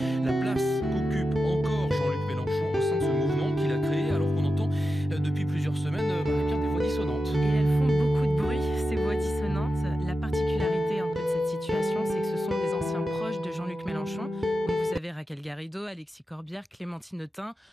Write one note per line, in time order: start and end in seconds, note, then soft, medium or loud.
0.00 0.78 C3 medium
0.00 0.78 E3 soft
0.00 0.55 C4 medium
0.00 0.28 E4 medium
0.29 0.55 F#4 medium
0.56 0.82 G4 medium
0.81 1.90 D2 medium
0.81 3.00 D3 soft
0.81 1.88 A3 soft
0.81 1.89 E4 soft
0.81 1.35 F#4 medium
1.36 1.63 A4 medium
1.64 1.90 A4 medium
1.91 4.06 G2 medium
1.91 2.46 B4 loud
2.47 3.01 A4 medium
2.74 3.28 G4 medium
3.01 5.16 D3 medium
3.01 3.82 E4 medium
3.29 3.56 F#4 medium
3.57 4.38 G4 medium
3.83 4.91 E4 medium
4.10 6.23 G2 medium
4.10 6.24 B3 soft
5.17 6.26 D3 medium
5.98 6.24 A4 medium
6.26 8.42 D2 medium
6.26 7.34 D3 medium
6.26 8.40 D4 medium
6.26 7.07 F#4 medium
6.26 6.80 A4 loud
6.80 7.34 B4 loud
7.08 8.43 F#4 soft
7.34 9.49 D3 medium
7.34 7.88 A4 loud
7.89 8.96 A4 medium
8.43 10.62 D2 medium
8.43 9.24 F#4 medium
8.97 10.06 A4 medium
9.26 10.66 F#4 soft
9.50 10.61 D3 medium
10.33 10.59 A4 medium
10.60 12.81 E3 medium
10.60 11.15 A4 loud
11.16 11.69 B4 loud
11.69 12.77 G3 medium
11.69 12.51 A4 loud
12.10 13.06 G4 medium
12.51 13.05 B4 loud
12.81 14.93 E3 medium
13.07 14.42 B4 medium
13.88 14.92 G3 medium
14.43 14.68 A4 loud
14.69 14.95 A4 medium